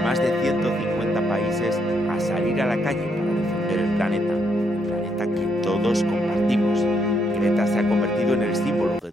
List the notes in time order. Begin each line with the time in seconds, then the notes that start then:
Already playing: F3 G#3 F4 C5 D#5
0.58 D#3
1.11 F3
2.17 D#3
3.20 F3
5.31 F3
6.35 G#3
7.40 G#3
8.46 F3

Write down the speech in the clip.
más de 150 países a salir a la calle para defender el planeta el planeta que todos compartimos. Greta se ha convertido en el símbolo de